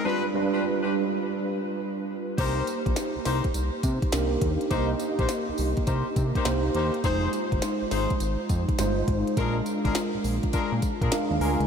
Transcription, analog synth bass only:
X:1
M:4/4
L:1/16
Q:"Swing 16ths" 1/4=103
K:Cm
V:1 name="Analog synth bass" clef=bass
z16 | C,,2 z B,,, z C,, C,, z C,, z C, z C,,2 E,, z | C,,2 z B,,, z C,, C,, z C,, z C, z C,,2 E,, z | F,,,2 z G,,, z A,,, A,,, z A,,, z F,, z G,,,2 A,,, z |
B,,,2 z A,,, z B,,, B,,, z2 B,, z B,, z E,, D,, _D,, |]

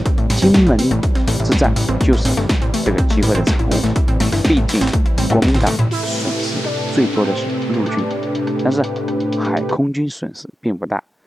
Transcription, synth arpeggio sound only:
X:1
M:4/4
L:1/16
Q:1/4=123
K:Am
V:1 name="Synth arpeggio sound"
C A, E C A, E C A, E C A, E C A, E C | A, E C A, E C A, E C A, E C A, E C A, | E C A, E C A, E C A, E C A, E C A, E | z16 |
z16 |]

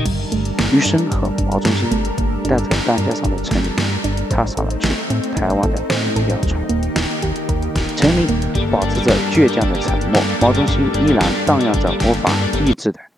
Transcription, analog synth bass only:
X:1
M:4/4
L:1/8
Q:1/4=113
K:Gm
V:1 name="Analog synth bass" clef=bass
G,,, G,,, G,,, G,, G,,, G,,, G,, G,,, | G,,, G,,, G,,, G,, G,,, G,,, G,, G,,, | A,,, A,,, A,,, A,, A,,, A,,, A,, A,,, | E,,, E,,, E,,, E,, E,, E,,, E,,, E,,, |
G,,, G,,, G,,, G,, G,,, G,,, G,, G,,, | G,,, G,,, G,,, G,, G,,, G,,, G,, G,,, |]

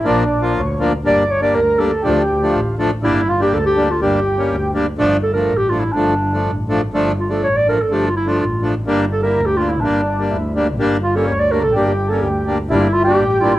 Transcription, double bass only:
X:1
M:2/4
L:1/8
Q:1/4=124
K:none
V:1 name="Double bass" clef=bass
_B,,,2 D,,2 | G,,,2 D,,2 | D,,2 A,,,2 | G,,,2 D,,2 |
G,,,2 D,,2 | G,,,2 A,,,2 | G,,,2 A,,,2 | G,,,2 A,,,2 |
G,,,2 A,,,2 | G,,,2 D,,2 | G,,,2 D,,2 | G,,,2 D,,2 |
G,,,2 D,,2 | G,,,2 A,,,2 |]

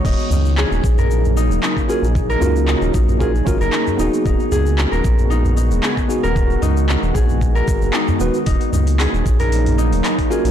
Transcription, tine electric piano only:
X:1
M:4/4
L:1/8
Q:"Swing 16ths" 1/4=114
K:Ebm
V:1 name="Tine electric piano"
z6 z [DFGB] | z [DFGB]3 [DFGB] [DFGB] z [CEGA]- | [CEGA]6- [CEGA] [CEGA] | z6 z [CEGc] |
z6 z [DFGB] |]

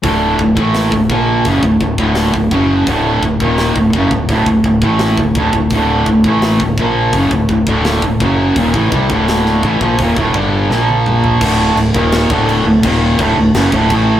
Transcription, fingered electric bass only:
X:1
M:4/4
L:1/16
Q:1/4=84
K:none
V:1 name="Fingered electric bass" clef=bass
D,,,2 D,,, A,,,2 D,,, _B,,,2 ^F,,, D,,, D,,, D,,,2 D,,, F,,,2 | D,,,2 D,,, _E,,,2 D,,, ^F,,, D,,, D,,, D,,, D,,, A,,,2 D,,, D,,, D,,, | D,,,2 D,,, A,,,2 D,,, _B,,,2 ^F,,, D,,, D,,, D,,,2 D,,, F,,,2 | _E,,, A,,, C,, D,,,3 A,,, _B,,, E,,, D,,, G,,,2 B,,,4 |
D,,,2 D,,, _E,,,2 D,,,2 D,,, E,,,2 D,,, D,,, ^F,,, D,,, A,,,2 |]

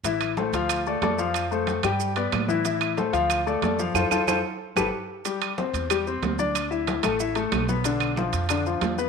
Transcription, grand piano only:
X:1
M:4/4
L:1/8
Q:1/4=185
K:Ddor
V:1 name="Grand piano"
[E,Ee]2 [A,Ac] [F,Ff]2 [A,Ad] [A,Ad] [F,Ff]- | [F,Ff] [A,Ac]2 [G,Gg]2 [B,Bd]2 [E,Ee] | [E,Ee]2 [A,Ac] [F,Ff]2 [A,Ad] [A,Ad] [F,Ff] | [FAc] [FAc] [FAc] z2 [GAB] z2 |
[G,G]2 [Cc]2 [G,G] [Cc]2 [Dd]- | [Dd] [Ee]2 [A,A] [Ee] [A,A]2 [B,B] | [D,D]2 [F,F]2 [D,D] [F,F]2 [B,B] |]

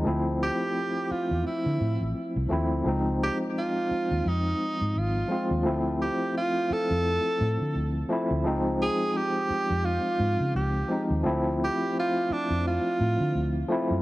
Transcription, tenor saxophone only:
X:1
M:4/4
L:1/16
Q:"Swing 16ths" 1/4=86
K:Dm
V:1 name="Tenor saxophone"
z2 G4 F2 E4 z4 | z2 G2 F4 _E4 F3 z | z2 G2 F2 A8 z2 | z2 _A2 G4 F4 G3 z |
z2 G2 F2 D2 F6 z2 |]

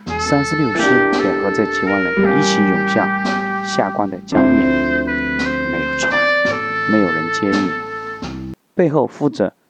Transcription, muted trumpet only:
X:1
M:4/4
L:1/8
Q:"Swing" 1/4=56
K:Dlyd
V:1 name="Muted trumpet"
A =G A _B G3 z | =c B c d A3 z |]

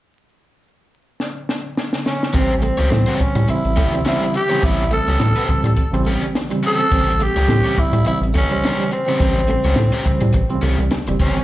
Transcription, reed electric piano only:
X:1
M:4/4
L:1/16
Q:"Swing 16ths" 1/4=105
K:Amix
V:1 name="Reed electric piano" clef=bass
z16 | [C,E,G,^B,]3 z [C,E,G,=B,^B,]3 z [C,E,G,B,]2 z [^B,,C,E,G,B,]3 z [C,E,G,B,]- | [C,E,G,^B,] z [C,E,G,B,]3 z [C,E,G,B,]2 z [C,E,G,B,]3 z [C,E,G,B,]2 z | [^B,,C,E,G,^B,]3 z [C,E,G,B,]3 z [C,E,G,B,]2 z [C,E,G,^B]3 z [C,E,G,B,]- |
[C,E,G,^B,] z [C,E,G,B,]3 z [C,E,G,B,]2 z [^B,,C,E,G,B,]3 z [C,E,G,B,]2 z |]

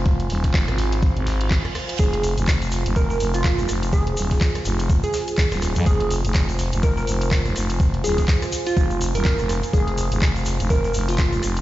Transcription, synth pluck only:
X:1
M:4/4
L:1/16
Q:"Swing 16ths" 1/4=124
K:Fm
V:1 name="Synth pluck"
z16 | A A z6 B B z F2 z3 | A6 z3 A4 z3 | A A z6 B B z6 |
z2 A2 z3 F F z2 B3 z2 | A A z6 B B z F2 z3 |]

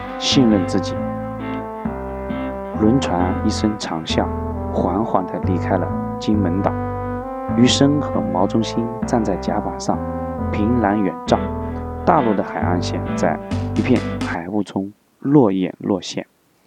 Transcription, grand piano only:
X:1
M:4/4
L:1/16
Q:"Swing 16ths" 1/4=67
K:Am
V:1 name="Grand piano" clef=bass
z A,,, G,,,2 A,,,3 z C,,2 C,, z E,,2 F,,,2 | z2 E,,,4 z2 G,,,2 A,,, z G,,,4 | z A,,, G,,,2 A,,,3 z C,,2 C,, z E,,2 F,,,2 | z2 E,,,4 z2 G,,,2 A,,, z G,,,4 |]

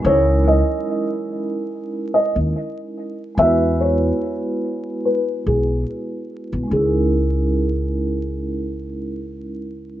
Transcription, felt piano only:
X:1
M:4/4
L:1/16
Q:"Swing 16ths" 1/4=72
K:C#dor
V:1 name="Felt piano"
c2 d3 z4 z d z4 z | e2 c3 z3 B2 G2 z4 | G12 z4 |]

